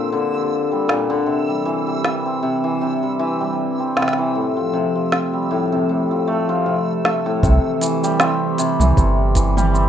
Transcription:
Already playing: A#2 D3 F3 A#3 C4 G4 E6
0.12 D3
0.33 F3
0.72 G3
0.88 A#2, snare
1.10 D3
1.26 C3 E3 C4
1.48 G3
1.65 E3
1.87 G3
2.05 snare
2.26 C4
2.43 C3
2.64 E3
2.81 C3
3.03 G3
3.19 E3
3.41 G3
3.79 C4
3.97 C3, snare
4.02 snare
4.08 snare
4.13 snare
4.18 E3
4.35 A2 F3 A3 G4
4.57 F3
4.73 C3
4.96 F3
5.12 snare
5.33 G3
5.51 A2
5.72 C3
5.89 A2
6.11 F3
6.27 A3
6.49 F3
6.66 C3
7.05 A3, snare
7.26 A2
7.43 C2 C3 E3 C4 G4, kick, shaker
7.81 E3, closed hi-hat, shaker
8.03 G3, shaker
8.20 C4, snare, shaker
8.58 C3, closed hi-hat, shaker
8.80 C2 E3, mid tom, shaker
8.97 G1 C3, kick, shaker
9.35 E3, kick, closed hi-hat, shaker
9.57 G3, mid tom, shaker
9.74 C4, shaker

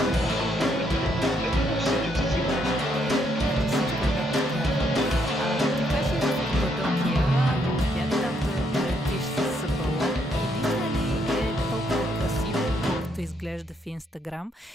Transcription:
Already playing: E2 B2 E3 B3 B4
0.13 E1 E2 B2 E3, kick, crash
0.25 A1 A2 E3 A3
0.30 A4, crash
0.43 A2 E3
0.59 A1 A2 E3 C#4 C#5, snare, crash
0.73 A1 A2 E3
0.85 E4 E5
0.90 E2 A2 E3 A3 E4, kick, crash
0.94 E5
1.05 E1 A2 E3, kick
1.22 A1 A2 E3 F#4, snare, crash
1.26 F#5
1.36 G1 A2 E3 A3 E4
1.41 E5
1.52 E2 A2 E3 A3 C#4, kick, crash
1.59 C#5
1.68 A1 A2 E3
1.78 C#4 C#5
1.83 A1 A2 E3 A3, snare, crash
2.00 A2 E3 B3
2.05 B4
2.15 F1 A2 E3, kick, crash
2.19 C#4 C#5
2.31 A2 E3 A3, kick
2.45 F#1 F#2 C#3 F#3, snare
2.49 B3 B4
2.62 B1 B2 F#3 B3, snare
2.78 D2 D3 A3 D4, crash
2.84 A4
2.94 D3 A3
3.09 D2 D3 A3 C#4, snare, crash
3.16 C#5
3.23 D2 D3 A3
3.35 D4 D5
3.40 A2 D3 A3 D4, kick, crash
3.46 D5
3.57 A1 D3 A3, kick
3.71 D2 D3 A3 F#4 F#5, snare, crash
3.87 B1 D3 A3 D4 E4
3.93 E5
4.03 A2 D3 A3 D4, kick, crash
4.09 D5
4.17 D2 D3 A3
4.30 D2 D3 D4 D5, crash
4.34 A3 D4, snare
4.49 D3 A3 B3
4.53 B4
4.64 D2 D3 A3 C#4 C#5, kick, crash
4.80 D3 A3 D4, kick
4.95 A1 A2 E3 A3 B3 B4, snare, crash
5.10 A1 A2 E3 A3, kick, crash
5.25 D2 D3 A3 D4, crash
5.30 A4
5.41 D3 A3
5.57 D2 D3 A3, snare, crash
5.62 C#4 C#5
5.72 D2 D3 A3
5.84 D4 D5
5.89 A2 D3 A3 D4, kick, crash
6.06 A1 D3 A3, kick
6.21 D2 D3 A3, snare, crash
6.26 D4 D5
6.37 B1 D3 A3 D4
6.42 A3 A4
6.52 A2 D3 A3 D4, kick, snare
6.69 D2 D3 A3
6.84 D2 D3 A3 D4, high tom
7.00 D3 A3, high tom
7.15 D2 D3 A3, kick, mid tom
7.31 D3 A3 D4
7.47 B1 B2 F#3 B3, floor tom
7.62 E1 E2 B2 E3, floor tom
7.78 D2 D3 A3 D4, kick, open hi-hat
7.95 D2
8.10 D2, snare, open hi-hat
8.26 G2 D3 A3 D4
8.42 D2, kick, open hi-hat
8.57 D2, kick
8.72 D2 D3 A3 D4, snare, open hi-hat
8.87 D2 D3 A3 D4, kick
9.04 D2 D3 A3 D4, kick, open hi-hat
9.36 D2, snare, open hi-hat
9.52 D2 D3 A3 D4
9.68 D2, kick, open hi-hat
9.84 D2, kick
9.99 D2 D3 A3 D4, snare, open hi-hat
10.14 D3 A3 D4, kick
10.31 A1 A2 E3 A3, kick, open hi-hat
10.47 A1
10.62 A1, snare, open hi-hat
10.78 D2 A2 E3 A3
10.94 A1, kick, open hi-hat
11.10 A1, kick
11.25 A1 A2 E3 A3, snare, open hi-hat
11.42 A1 A2 E3 A3, kick
11.55 A1 A2 E3 A3, kick, open hi-hat
11.88 A1, snare, open hi-hat
12.03 A1 A2 E3 A3
12.20 A1, kick, open hi-hat
12.36 A1, kick
12.51 A1 A2 E3 A3, snare, open hi-hat
12.67 A2 E3 A3, kick
12.81 A1 A2 E3 A3, snare, floor tom, crash

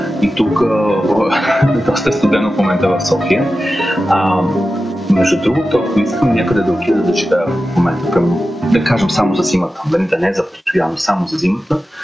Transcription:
Already playing: F#3 C4 D4 E4
0.45 A1
0.51 A4
0.89 C5
1.03 F#3 C4 D4 E4
1.08 D5
1.46 E5
1.60 C#2
1.67 D#5
2.06 G#4
2.20 F3 C4 C#4 D#4 C5
2.63 D#5
2.79 G#1
2.84 F5
3.21 D#5
3.38 F3 C4 C#4 D#4 C#5
3.79 A#4
3.97 G2
4.54 G3 A#3 F4
5.14 F#2 E5
5.55 D#5
5.71 A#3 C4 E4 F#4 C#5
6.12 F5
6.29 F2 F3
6.88 G#3 A#3 D#4 F4 G4
7.46 C2 C3
8.04 G#3 A#3 D#4 F4 G4
8.62 D#2
9.20 C#4 D#4 F#4

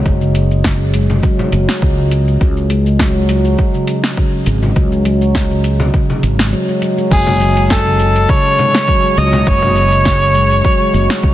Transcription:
Already playing: F#3 G#3 F#4
0.06 F#1, kick, shaker
0.21 C#3, shaker
0.35 closed hi-hat, shaker
0.51 shaker
0.64 C#3, kick, snare, shaker
0.93 G#3, closed hi-hat, shaker
1.10 frame drum, shaker
1.23 F#3, kick, shaker
1.39 G#3, frame drum, shaker
1.52 F#1 F#3, closed hi-hat, shaker
1.68 G#3, snare, shaker
1.82 C#2, kick, shaker
1.98 C#3
2.11 closed hi-hat, shaker
2.28 shaker
2.41 C#2 C#3, kick, shaker
2.57 shaker
2.70 G#3, closed hi-hat, shaker
2.86 shaker
2.99 F#3, kick, snare, shaker
3.16 G#3
3.29 F#3, closed hi-hat, shaker
3.45 G#3, shaker
3.58 kick, shaker
3.74 C#3, shaker
3.87 closed hi-hat, shaker
4.04 snare, shaker
4.17 C#3, kick, shaker
4.46 G#1 G#3, closed hi-hat, shaker
4.63 frame drum, shaker
4.76 C#2 F#3, kick, shaker
4.92 G#3, shaker
5.05 F#3, closed hi-hat, shaker
5.21 G#3, shaker
5.35 kick, snare, shaker
5.51 C#3, shaker
5.64 closed hi-hat, shaker
5.80 frame drum, shaker
5.94 C#3, kick, shaker
6.10 frame drum, shaker
6.23 G#1 G#3, closed hi-hat, shaker
6.39 snare, shaker
6.52 F#3, shaker
6.69 G#3, shaker
6.82 F#3, closed hi-hat, shaker
6.98 G#3, shaker
7.11 F#1 F#3 G#4, kick, closed hi-hat, crash, shaker
7.27 G#3, frame drum, shaker
7.41 F#3, shaker
7.57 G#3, closed hi-hat, shaker
7.70 A4, kick, snare, closed hi-hat, shaker
7.86 C#3
8.00 shaker
8.16 closed hi-hat, shaker
8.29 C#3 C#5, kick, closed hi-hat, shaker
8.45 shaker
8.58 G#3, frame drum, shaker
8.75 snare, closed hi-hat, shaker
8.88 F#3, kick, closed hi-hat, shaker
9.04 G#3
9.17 C#2 F#3 D#5, shaker
9.33 G#3, closed hi-hat, frame drum, shaker
9.47 F#1 C#5, kick, closed hi-hat, shaker
9.62 C#3, frame drum, shaker
9.76 shaker
9.92 closed hi-hat, shaker
10.05 C#3, kick, snare, closed hi-hat, shaker
10.35 G#3, shaker
10.51 closed hi-hat, shaker
10.64 F#3, kick, closed hi-hat, shaker
10.81 G#3, shaker
10.94 F#1 F#3, shaker
11.10 G#3, snare, closed hi-hat, shaker
11.23 C#2, kick, closed hi-hat, shaker

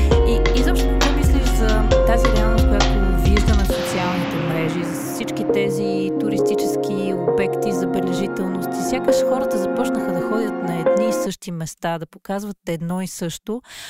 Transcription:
Already playing: C#2 C#4 D#4 F4
0.11 F#1 C3 G#3 A#3 F#4 A#4 F5, kick, closed hi-hat
0.34 F4
0.46 cross-stick
0.56 C4, closed hi-hat
0.79 F#4, closed hi-hat
1.01 F4, clap, closed hi-hat
1.24 F#1 C4, kick
1.46 F#4, closed hi-hat
1.69 F4, closed hi-hat
1.91 F#1 C5, closed hi-hat
2.25 cross-stick
2.36 F4, closed hi-hat
2.58 F#1 C4, kick, closed hi-hat
2.81 F#4, clap, closed hi-hat
3.03 F4
3.25 F#1, kick, closed hi-hat
3.37 cross-stick
3.48 F#1 F#4, kick, closed hi-hat
3.53 closed hi-hat
3.59 closed hi-hat
3.65 closed hi-hat
3.70 C#3 D#4 F4 C5 F5, downlifter
3.93 D#4
4.15 C#4
4.37 F4
4.59 D#4
4.82 C#4
5.05 F4
5.27 D#4
5.49 A#4
5.94 D#4
6.16 C#4
6.39 F4 G#4
6.62 D#4
7.06 F4
7.28 F#3 A#3 C4 F#4 G#4 A#4
7.51 F4
7.73 C4
7.96 F#4
8.18 F4
8.41 C4
8.63 F#4
8.85 F4
9.08 C5
9.52 F4
9.75 C4
9.97 F#4
10.19 F4
10.64 F#4
10.86 D#3 C#4 F4 C5 F5
11.09 D#4

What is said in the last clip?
И изобщо какво мислиш за тази реалност, която виждаме в социалните мрежи, за всички тези туристически обекти, забележителности? Сякаш хората започнаха да ходят на едни и същи места, да показват едно и също.